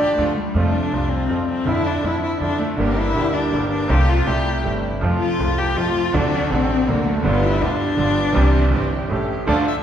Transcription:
Already playing: D4 G4
0.17 D2 D3 F3 A3 D4 F4
0.37 G3
0.54 F2 C3 F3 G3 A3 F4
0.58 F4
0.73 D4
0.92 C2 C3 G3 A3 F4
1.11 C4
1.28 F2 C3 F3 G3 A3 F4
1.49 C4
1.65 F2 D3 F3 A3 D4 E4
1.69 E4
1.87 D4
2.02 F2 D3 F3 A3 D4 E4
2.06 E4
2.23 E4
2.40 F2 D3 F3 A3 D4 E4
2.60 A3
2.76 G1 G2 D3 G3 A#3 D4 G4
2.81 G4
2.97 E4
3.13 D2 D3 G3 A#3 D4 G4
3.17 G4
3.34 D4
3.51 G1 G2 D3 G3 A#3 D4 G4
3.55 G4
3.71 D4
3.88 C2 C3 F3 A3 C4 F4 G4
4.09 F4
4.25 C2 C3 G3 A3 C4 E4 G4
4.29 E4
4.63 G1 G2 C3 G3 A3 C4 E4
5.00 F2 C3 F3 A3 C4 F4
5.04 F4
5.21 F4
5.38 C2 C3 F3 A3 C4 F4
5.58 G4
5.75 F2 C3 F3 A3 C4 F4
6.12 D2 C3 D3 F#3 A3 C4 D4 F#4
6.16 D4
6.49 A1 A2 C3 F#3 A3 C4 D4 F#4
6.86 D2 C3 D3 F#3 A3 A#3 C4 D4 F#4
6.90 D4
7.06 A3
7.23 G1 G2 D3 G3 B3 F4 G4
7.27 F4
7.43 E4
7.61 D2 D3 G3 B3 D4 F4 G4
7.96 G1 G2 D3 G3 B3 F4 G4
8.33 C2 C3 E3 G3 C4 E4 G4
8.70 G1 G2 E3 G3 C4 E4 G4
9.08 A1 A2 E3 A3 C#4 G4
9.13 G4
9.47 D2 D3 F3 A3 D4 F4 A4 D5
9.68 E5

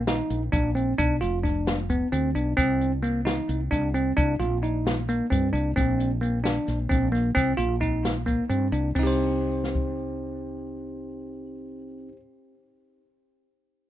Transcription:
Already playing: A#1
0.07 D#4, snare, closed hi-hat, shaker
0.30 A#1, closed hi-hat, shaker
0.52 A#1 D4, kick, snare, closed hi-hat, shaker
0.75 C4, closed hi-hat
0.98 B1 D4, kick, closed hi-hat, shaker
1.21 F1 F4, snare, closed hi-hat, shaker
1.43 D4, kick, snare, closed hi-hat, shaker
1.67 snare, closed hi-hat
1.89 B3, kick, closed hi-hat, shaker
2.12 D2 C4, closed hi-hat
2.35 B1 D4, closed hi-hat
2.57 C2 C4, kick, closed hi-hat, shaker
2.81 closed hi-hat
3.03 A#3, closed hi-hat
3.25 D#4, snare, closed hi-hat, shaker
3.49 C2, closed hi-hat, shaker
3.71 C2 D4, kick, snare, closed hi-hat, shaker
3.94 C4, closed hi-hat
4.17 C2 D4, kick, closed hi-hat, shaker
4.39 A#1 F4, closed hi-hat
4.63 D#4, closed hi-hat
4.86 snare, closed hi-hat, shaker
5.09 A#3, closed hi-hat, shaker
5.30 G2 C4, kick, closed hi-hat, shaker
5.53 C2 D4, closed hi-hat
5.76 A#1 C4, kick, closed hi-hat, shaker
6.00 closed hi-hat
6.21 A#3, closed hi-hat
6.44 D4, snare, closed hi-hat, shaker
6.67 A#1, snare, closed hi-hat, shaker
6.89 A#1 C4, kick, closed hi-hat, shaker
7.12 A#3, snare, closed hi-hat
7.35 C2 C4, kick, closed hi-hat, shaker
7.57 A#1 F4, closed hi-hat
7.81 D#4, kick, closed hi-hat, shaker
8.05 snare, closed hi-hat
8.26 A#3, kick, closed hi-hat, shaker
8.50 G2 C4, closed hi-hat, shaker
8.72 C2 D4, closed hi-hat
8.95 C2 C4 D#4, kick, crash, shaker
9.03 G4 C5
9.64 snare
9.75 kick

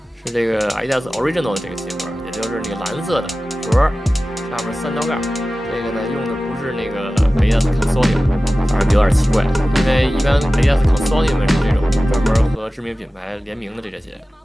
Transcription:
0.27 F3 C4 G4, closed hi-hat
0.61 closed hi-hat
0.70 closed hi-hat
0.92 closed hi-hat
1.13 closed hi-hat
1.56 closed hi-hat
1.78 closed hi-hat
1.90 closed hi-hat
2.00 closed hi-hat
2.33 closed hi-hat
2.43 closed hi-hat
2.64 closed hi-hat
2.86 closed hi-hat
3.29 closed hi-hat
3.51 closed hi-hat
3.63 closed hi-hat
3.72 A#3, kick, closed hi-hat
4.06 kick, closed hi-hat
4.15 closed hi-hat
4.37 closed hi-hat
4.59 closed hi-hat
5.02 closed hi-hat
5.23 closed hi-hat
5.36 closed hi-hat
7.17 F1 F3 C4 G4, kick, closed hi-hat
7.39 kick
7.51 closed hi-hat
7.61 closed hi-hat
7.82 F1, cross-stick, closed hi-hat
8.04 snare, closed hi-hat
8.16 cross-stick
8.25 kick
8.47 closed hi-hat
8.69 closed hi-hat
8.81 cross-stick, closed hi-hat
8.90 kick, closed hi-hat
9.12 kick
9.24 closed hi-hat
9.33 closed hi-hat
9.55 F1, cross-stick, closed hi-hat
9.77 snare, closed hi-hat
9.98 G#1, kick
10.10 F1
10.20 closed hi-hat
10.32 kick
10.41 closed hi-hat
10.54 cross-stick, closed hi-hat
10.63 kick, closed hi-hat
10.84 kick
10.97 closed hi-hat
11.06 closed hi-hat
11.28 F1, cross-stick, closed hi-hat
11.49 F1, snare, closed hi-hat
11.62 cross-stick
11.71 kick
11.92 closed hi-hat
12.14 closed hi-hat
12.26 cross-stick, closed hi-hat
12.35 kick, closed hi-hat

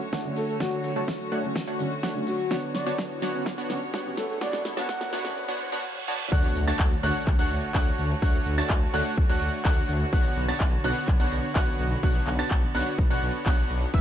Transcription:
Already playing: D3 A3 F#4 C#5, riser
0.01 shaker
0.13 A3 D4 F#4 C#5 F#5, kick, snare, shaker
0.24 D3 F#3 A3 C#4, shaker
0.37 A4, open hi-hat, shaker
0.49 A4, shaker
0.60 D3 F#3 A3 D4 F#4 C#5 F#5, kick, snare, shaker
0.73 shaker
0.84 F#4, open hi-hat, shaker
0.96 D3 F#3 A3 D4 F#4 C#5 A5, shaker
1.08 kick, snare, shaker
1.20 shaker
1.32 A3 D4 F#4 C#5 F#5, open hi-hat, shaker
1.43 D3 F#3 A3 C#4, shaker
1.56 kick, snare, shaker
1.68 A3 D4 F#4 C#5 F#5, shaker
1.79 D3 F#3 A3 C#4, open hi-hat, shaker
1.92 shaker
2.03 A3 D4 F#4 C#5 F#5, kick, snare, shaker
2.15 D3 F#3 A3 C#4, shaker
2.27 F#4, open hi-hat, shaker
2.39 shaker
2.50 D3 F#3 B3 D4 F#4 C#5 F#5, kick, snare, shaker
2.63 shaker
2.75 D5, snare, open hi-hat, shaker
2.86 D3 F#3 B3 D4 F#4 C#5 A5, shaker
2.98 kick, snare, shaker
3.11 shaker
3.22 B3 D4 F#4 C#5 F#5, snare, open hi-hat, shaker
3.34 D3 F#3 B3 C#4, shaker
3.46 kick, snare, shaker
3.58 B3 D4 F#4 C#5 F#5, shaker
3.69 D3 F#3 B3 C#4, snare, open hi-hat, shaker
3.82 shaker
3.94 B3 D4 F#4 C#5 F#5, kick, snare, shaker
4.05 D3 F#3 B3 C#4, shaker
4.17 A4, snare, open hi-hat, shaker
4.29 A4, shaker
4.41 D3 F#3 B3 D4 E4 F#4 C#5 D5 F#5, kick, snare, shaker
4.53 snare, shaker
4.65 snare, open hi-hat, shaker
4.76 D3 F#3 B3 D4 F#4 C#5 F#5 A5, snare, shaker
4.89 kick, snare, shaker
5.01 snare, shaker
5.13 B3 D4 F#4 C#5 F#5, snare, open hi-hat, shaker
5.24 D3 F#3 B3 C#4, snare, shaker
5.37 reverse cymbal
5.48 B3 D4 F#4 C#5 F#5
5.72 B3 D4 F#4 C#5 F#5
6.08 B3 D4 F#4 C#5 A5
6.32 D2 D3 A3 D4 F#4 C#5 F#5 F#6, kick, crash, impact, shaker
6.44 shaker
6.56 D2, open hi-hat, shaker
6.68 A3 D4 F#4 C#5 A5 A6, shaker
6.79 D2, kick, clap, shaker
6.92 shaker
7.03 D2 A3 D4 F#4 C#5 F#5 F#6, open hi-hat, shaker
7.15 shaker
7.27 D2, kick, clap, shaker
7.39 D2 A3 D4 F#4 C#5 F#5 F#6, shaker
7.51 D2, open hi-hat, shaker
7.63 shaker
7.75 D2 A3 D4 F#4 C#5 F#5 F#6, kick, clap, shaker
7.87 shaker
7.98 D2, open hi-hat, shaker
8.11 shaker
8.22 D2 A3 D4 F#4 C#5 F#5 F#6, kick, shaker
8.34 shaker
8.46 D2, open hi-hat, shaker
8.58 A3 D4 F#4 C#5 A5 A6, shaker
8.70 D2, kick, clap, shaker
8.82 shaker
8.94 D2 A3 D4 F#4 C#5 F#5 F#6, open hi-hat, shaker
9.06 shaker
9.18 D2, kick, shaker
9.29 D2 A3 D4 F#4 C#5 F#5 F#6, shaker
9.41 D2, open hi-hat, shaker
9.53 shaker
9.65 D2 A3 D4 F#4 C#5 F#5 F#6, kick, clap, shaker
9.77 shaker
9.89 D2, open hi-hat, shaker
10.01 shaker
10.13 B1 B3 D4 F#4 C#5 F#5 F#6, kick, shaker
10.25 shaker
10.37 B1, open hi-hat, shaker
10.48 B3 D4 F#4 C#5 A5 A6, shaker
10.60 B1, kick, clap, shaker
10.73 shaker
10.84 B1 B3 D4 F#4 C#5 F#5 F#6, open hi-hat, shaker
10.96 shaker
11.08 B1, kick, clap, shaker
11.20 B1 B3 D4 F#4 C#5 F#5 F#6, shaker
11.32 B1, open hi-hat, shaker
11.44 shaker
11.56 B1 B3 D4 F#4 C#5 F#5 F#6, kick, clap, shaker
11.68 shaker
11.79 B1, open hi-hat, shaker
11.92 shaker
12.03 B1 B3 D4 F#4 C#5 F#5 F#6, kick, shaker
12.15 shaker
12.27 B1, clap, open hi-hat, shaker
12.39 B3 D4 F#4 C#5 A5 A6, shaker
12.51 B1, kick, clap, shaker
12.63 shaker
12.75 B1 B3 D4 F#4 C#5 F#5 F#6, open hi-hat, shaker
12.87 shaker
12.98 B1, kick, shaker
13.10 B1 B3 D4 F#4 C#5 F#5 F#6, shaker
13.22 B1, open hi-hat, shaker
13.34 shaker
13.46 B1 B3 D4 F#4 C#5 F#5 F#6, kick, clap, shaker
13.58 shaker
13.70 B1, open hi-hat, shaker
13.82 shaker
13.94 E1 E3 G3 B3 E4 G4 B4 E5 E6, kick, ride, shaker

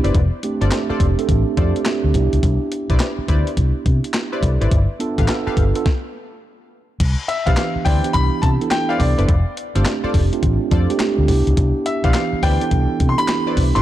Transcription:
Already playing: B3 D4 E4 G4
0.04 F#1 E4 B4 C5 D5, closed hi-hat
0.15 F1, kick, closed hi-hat
0.43 A3 C4 D4 G4, closed hi-hat
0.61 G1 F4 A4 C5 D5, closed hi-hat
0.71 A3 C4 D4 G4, snare, clap, closed hi-hat
0.89 F4 A4 C5 D5, muted fingered electric bass stroke
1.00 F1, kick, closed hi-hat
1.18 A3 C4 D4 A4, closed hi-hat
1.29 A1, kick, closed hi-hat
1.57 F2 A3 C4 D4 F4 G4 A4 C5 D5, kick, closed hi-hat
1.76 closed hi-hat
1.85 E5, snare, clap, closed hi-hat
2.04 D2
2.14 C2 B3 D4 E4 G4, kick, closed hi-hat
2.33 C#2, closed hi-hat
2.43 C2, kick, closed hi-hat
2.72 closed hi-hat
2.90 B1 E4 B4 C5 D5, kick, closed hi-hat
2.99 snare, clap, closed hi-hat
3.19 muted fingered electric bass stroke
3.28 D2 E4 B4 C5 D5, kick, closed hi-hat
3.47 closed hi-hat
3.57 C2, kick, closed hi-hat
3.86 C3, kick, closed hi-hat
4.04 closed hi-hat
4.13 snare, clap, closed hi-hat
4.32 E4 G4 B4 C5 D5
4.43 C2 A4 D5, kick, closed hi-hat
4.61 G#1 E4 B4 C5 D5 E5, closed hi-hat
4.72 G1, kick, closed hi-hat
4.99 B3 D4 F4 A4, closed hi-hat
5.18 A1 G4 A4 B4 F5, kick, closed hi-hat
5.28 B3 D4 F4 A4, snare, clap, closed hi-hat
5.47 G4 A4 B4 F5, muted fingered electric bass stroke
5.57 G1, kick, closed hi-hat
5.75 B3 D4 F4 A4, closed hi-hat
5.86 kick, snare
7.00 C2, kick, closed hi-hat, crash
7.28 E5, closed hi-hat
7.46 B1 E3 B3 D4 E4 G4 B4 C5 D5 F5, kick, closed hi-hat
7.57 snare, clap, closed hi-hat
7.76 muted fingered electric bass stroke
7.85 D2 E4 B4 C5 D5 G5, kick, open hi-hat
8.04 B3 D4 E4 G4, closed hi-hat
8.13 C2 B5, kick, closed hi-hat
8.42 C3 A5, kick, closed hi-hat
8.61 B3 D4 E4 A4, closed hi-hat
8.71 G5, snare, clap, closed hi-hat
8.89 E4 B4 C5 D5 F5
8.99 C2 D5, kick, open hi-hat
9.18 F#1 B3 D4 E4 A4 B4 C5 D5, closed hi-hat
9.29 F1, kick, closed hi-hat
9.57 closed hi-hat
9.75 G1 A3 C4 D4 F4 G4 A4 C5 D5, closed hi-hat
9.85 snare, clap, closed hi-hat
10.04 F4 A4 C5 D5, muted fingered electric bass stroke
10.14 F1, kick, open hi-hat
10.32 A3 C4 D4 F4, closed hi-hat
10.43 A1, kick, closed hi-hat
10.71 F2 F4 A4 C5 D5, kick, closed hi-hat
10.89 G#3 C4 D4 G4, closed hi-hat
10.96 A3, clap
11.00 snare, closed hi-hat
11.18 D2
11.28 B3 D4 E4 G4, kick, open hi-hat
11.47 C#2, closed hi-hat
11.57 C2, kick, closed hi-hat
11.86 E5, closed hi-hat
12.03 B1 E3 B3 D4 E4 G4 B4 C5 D5 F5, kick, closed hi-hat
12.14 snare, clap, closed hi-hat
12.33 muted fingered electric bass stroke
12.43 D2 E4 B4 C5 D5 G5, kick, open hi-hat
12.61 B3 D4 E4 A4, closed hi-hat
12.71 C2, kick, closed hi-hat
13.00 C3, kick, closed hi-hat
13.09 C6
13.18 B3 D4 E4 G4 B5, closed hi-hat
13.28 snare, clap, closed hi-hat
13.47 E4 B4 C5 D5
13.57 C2, kick, open hi-hat
13.75 G#1 B3 D4 E4 G4 B4 C5 D5 C6, closed hi-hat

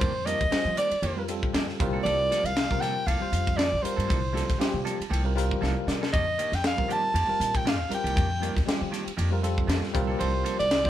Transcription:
Already playing: F4 A#4 C5
0.00 F2 D#3 A#3 D4 G4, kick, ride
0.15 muted clean electric guitar stroke
0.25 D#3 G3 A#3 C4 D4 F4 G4 A#4 D#5, hi-hat pedal, ride
0.40 D#2, muted clean electric guitar stroke, kick, ride
0.51 G3 C4 F4 C5, muted clean electric guitar stroke, muted upright bass stroke, snare, ride
0.65 F3
0.77 D#3 A#3 D4 G4 D5, hi-hat pedal, ride
0.90 muted clean electric guitar stroke, muted upright bass stroke, ride
1.02 F2 D#3 A#3 D4 G4, ride
1.16 G3 C4 F4 A#4, muted clean electric guitar stroke
1.28 G3 C4 F4 A4, muted clean electric guitar stroke, hi-hat pedal, ride
1.43 kick
1.53 F2 D#3 A#3 D4 G4, snare, ride
1.67 muted clean electric guitar stroke, snare
1.80 C2 G3 C4 F4 A#4, muted clean electric guitar stroke, kick, hi-hat pedal, ride
1.93 A#3 D4 A4
2.03 C2 F3 A#3 D4 A4 D5, ride
2.19 muted clean electric guitar stroke
2.30 F3 A#3 D4 A4, snare, hi-hat pedal, ride
2.44 C2 F5, muted clean electric guitar stroke, ride
2.56 muted clean electric guitar stroke, snare, ride
2.70 C3 G3 C4 F4 A#4, kick, snare
2.81 F3 A#3 D4 A4 G5, snare, hi-hat pedal, ride
2.96 muted clean electric guitar stroke
3.07 C2 F3 A#3 D4 A4 F5, ride
3.20 G3 C4 F4 C5, muted upright bass stroke, muted clean electric guitar stroke
3.32 F2, muted clean electric guitar stroke, hi-hat pedal, ride
3.47 kick, ride
3.57 F3 A#3 D4 A4 D5, snare, ride
3.72 A#1, muted clean electric guitar stroke
3.82 G3 C4 F4 A#4 C5, muted clean electric guitar stroke, muted upright bass stroke, hi-hat pedal, ride
3.96 G2 A#3 D4 A4, ride
4.08 C2 F3 A#3 D4 A4, kick, ride
4.21 muted clean electric guitar stroke
4.33 F3 G3 A#3 C4 D4 F4 A4
4.37 snare, hi-hat pedal, ride
4.46 A#1, muted clean electric guitar stroke, kick, ride
4.50 snare
4.58 G3 C4 F4 G4, muted clean electric guitar stroke, muted upright bass stroke, snare, ride
4.74 C3
4.84 F3 A#3 D4 A4 A5, hi-hat pedal, ride
4.99 muted clean electric guitar stroke, muted upright bass stroke, ride
5.10 C2 F3 A#3 D4 A4 G5, ride
5.24 G3 C4 F4 A#4, muted clean electric guitar stroke
5.35 G3 C4 F4 A#4 F5, muted clean electric guitar stroke, hi-hat pedal, ride
5.51 kick
5.61 C2 F3 A#3 D4 A4 F5, snare
5.76 muted clean electric guitar stroke
5.87 C3 D5, muted clean electric guitar stroke, snare, hi-hat pedal
6.02 A#3 D4 A4, snare
6.12 F2 D#3 A#3 D4 G4 D#5, kick, ride
6.27 muted clean electric guitar stroke
6.38 D#3 A#3 D4 G4, hi-hat pedal, ride
6.52 F2 G5, snare, ride
6.64 F5, muted clean electric guitar stroke, snare, ride
6.77 F3 G3 C4 F4 A#4, kick
6.88 D#3 A#3 D4 G4 A5, hi-hat pedal, ride
7.03 muted clean electric guitar stroke
7.14 F2 D#3 A#3 D4 G4, ride
7.27 G3 C4 F4 A#4, muted upright bass stroke, muted clean electric guitar stroke
7.40 A#2, muted clean electric guitar stroke, hi-hat pedal, ride
7.55 G5, kick, ride
7.65 D#3 A#3 D4 G4 F5, snare, ride
7.79 D#2, muted clean electric guitar stroke
7.89 G3 C4 F4 A#4, muted upright bass stroke, muted clean electric guitar stroke, hi-hat pedal, ride
7.94 G5
8.04 C2 A#3 D4 G4, ride
8.15 F2 D#3 A#3 D4 G4, kick, ride
8.31 muted clean electric guitar stroke
8.40 D#3 G3 A#3 C4 D4 F4 G4 A#4, hi-hat pedal, ride
8.55 D#2, muted clean electric guitar stroke, kick, snare, ride
8.66 G3 C4 F4 G4, muted clean electric guitar stroke, muted upright bass stroke, snare, ride
8.81 F3
8.91 D#3 A#3 D4 G4, snare, hi-hat pedal, ride
9.05 muted clean electric guitar stroke, muted upright bass stroke, ride
9.17 F2 D#3 A#3 D4 G4, ride
9.31 G3 C4 F4 A#4, muted clean electric guitar stroke
9.42 G3 C4 F4 A4, muted clean electric guitar stroke, hi-hat pedal, ride
9.58 kick
9.67 F2 D#3 A#3 D4 G4, snare, ride
9.82 muted clean electric guitar stroke, snare
9.93 C2 G3 C4 F4 A#4, muted clean electric guitar stroke, kick, hi-hat pedal, ride
10.07 A#3 D4 A4
10.18 C2 F3 A#3 D4 A4 C5, ride
10.33 muted clean electric guitar stroke
10.43 F3 A#3 D4 A4, hi-hat pedal, ride
10.58 C2 D5, muted clean electric guitar stroke, ride
10.70 muted clean electric guitar stroke, snare, ride
10.83 C3 G3 C4 F4 C5, kick, snare

